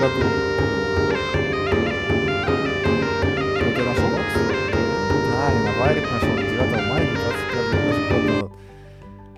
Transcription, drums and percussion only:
0.21 frame drum medium
0.58 frame drum medium
0.96 frame drum medium
1.34 frame drum medium
1.72 frame drum medium
2.09 frame drum medium
2.48 frame drum medium
2.67 frame drum soft
2.85 frame drum medium
3.04 frame drum soft
3.23 frame drum medium
3.42 frame drum soft
3.61 frame drum medium
3.98 frame drum medium
4.35 frame drum medium
4.73 frame drum medium
5.10 frame drum medium
5.48 frame drum medium
5.85 frame drum medium
6.22 frame drum medium
6.60 frame drum medium
6.98 frame drum medium
7.54 frame drum soft
7.73 frame drum medium
7.92 frame drum soft
8.10 frame drum medium

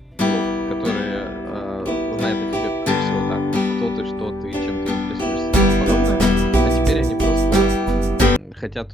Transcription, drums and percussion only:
5.54 kick loud
5.54 shaker medium
5.70 shaker soft
5.87 shaker soft
6.05 shaker medium
6.21 snare loud
6.21 shaker medium
6.37 shaker soft
6.54 kick medium
6.54 shaker medium
6.54 shaker soft
6.70 shaker soft
6.86 kick medium
6.86 shaker medium
6.87 shaker medium
7.04 shaker soft
7.19 kick medium
7.19 shaker soft
7.37 shaker medium
7.52 snare loud
7.52 shaker medium
7.69 shaker medium
7.87 snare soft
7.87 shaker medium
8.02 shaker soft
8.19 kick loud
8.19 shaker medium

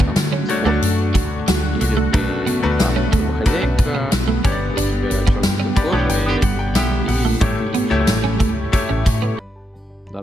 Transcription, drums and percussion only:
0.00 kick medium
0.16 snare loud
0.16 closed hi-hat medium
0.16 tambourine medium
0.49 closed hi-hat medium
0.82 closed hi-hat medium
1.15 kick medium
1.15 closed hi-hat medium
1.48 snare loud
1.48 closed hi-hat loud
1.48 tambourine medium
1.81 closed hi-hat medium
2.14 kick loud
2.14 closed hi-hat medium
2.47 closed hi-hat medium
2.79 snare loud
2.79 closed hi-hat medium
2.79 tambourine medium
3.13 kick medium
3.13 closed hi-hat medium
3.46 kick medium
3.46 closed hi-hat medium
3.79 kick medium
3.79 closed hi-hat medium
4.12 snare loud
4.12 closed hi-hat loud
4.12 tambourine medium
4.44 kick loud
4.44 closed hi-hat medium
4.78 closed hi-hat medium
5.11 closed hi-hat medium
5.27 kick medium
5.43 snare loud
5.43 closed hi-hat medium
5.43 tambourine medium
5.76 kick medium
5.76 closed hi-hat medium
6.09 closed hi-hat medium
6.42 kick medium
6.42 closed hi-hat medium
6.75 snare loud
6.75 closed hi-hat loud
6.75 tambourine medium
7.08 open hi-hat medium
7.41 kick loud
7.41 closed hi-hat medium
7.74 closed hi-hat medium
8.07 snare loud
8.07 closed hi-hat medium
8.07 tambourine medium
8.40 kick medium
8.40 closed hi-hat medium
8.73 kick medium
8.73 closed hi-hat medium
9.06 kick medium
9.06 closed hi-hat medium

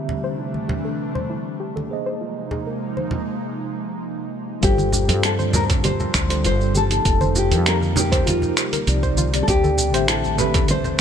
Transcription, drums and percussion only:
0.09 low conga medium
0.54 high conga medium
0.69 low conga medium
1.15 low conga medium
1.77 high conga medium
2.51 low conga medium
2.97 high conga medium
3.11 low conga medium
4.63 kick loud
4.63 closed hi-hat soft
4.63 shaker soft
4.78 high conga medium
4.78 shaker soft
4.92 low conga medium
4.92 shaker medium
5.09 closed hi-hat medium
5.09 shaker soft
5.23 finger snap medium
5.23 closed hi-hat soft
5.23 shaker soft
5.39 high conga medium
5.39 shaker soft
5.53 mid tom medium
5.53 low conga loud
5.53 shaker medium
5.70 kick loud
5.70 closed hi-hat medium
5.70 mid tom medium
5.70 shaker soft
5.84 closed hi-hat soft
5.84 high conga medium
5.84 shaker soft
6.00 low conga medium
6.00 shaker soft
6.14 finger snap medium
6.14 kick loud
6.14 shaker medium
6.30 closed hi-hat medium
6.30 high conga medium
6.30 shaker soft
6.45 closed hi-hat soft
6.45 shaker soft
6.61 shaker soft
6.75 high conga medium
6.75 shaker medium
6.91 closed hi-hat medium
6.91 shaker soft
7.05 kick loud
7.05 closed hi-hat soft
7.05 shaker soft
7.21 high conga loud
7.21 shaker soft
7.35 low conga medium
7.35 shaker medium
7.52 closed hi-hat medium
7.52 shaker soft
7.66 finger snap medium
7.66 closed hi-hat soft
7.66 shaker soft
7.82 high conga medium
7.82 shaker soft
7.96 mid tom medium
7.96 low conga loud
7.96 shaker medium
8.12 kick loud
8.12 closed hi-hat medium
8.12 mid tom medium
8.12 shaker soft
8.27 closed hi-hat soft
8.27 high conga medium
8.27 shaker soft
8.42 low conga medium
8.42 shaker soft
8.57 finger snap medium
8.57 shaker medium
8.73 closed hi-hat medium
8.73 high conga medium
8.73 shaker soft
8.87 closed hi-hat soft
8.87 shaker soft
9.03 kick medium
9.03 shaker soft
9.17 high conga medium
9.17 shaker medium
9.34 closed hi-hat medium
9.34 shaker soft
9.48 kick loud
9.48 closed hi-hat soft
9.48 shaker soft
9.64 high conga medium
9.64 shaker soft
9.78 low conga medium
9.78 shaker medium
9.94 closed hi-hat medium
9.94 shaker soft
10.08 finger snap medium
10.08 closed hi-hat soft
10.08 shaker soft
10.24 high conga medium
10.24 shaker soft
10.38 mid tom medium
10.38 low conga loud
10.38 shaker medium
10.54 kick loud
10.54 closed hi-hat medium
10.54 mid tom medium
10.54 shaker soft
10.68 closed hi-hat soft
10.68 high conga medium
10.68 shaker soft
10.84 low conga medium
10.84 shaker soft

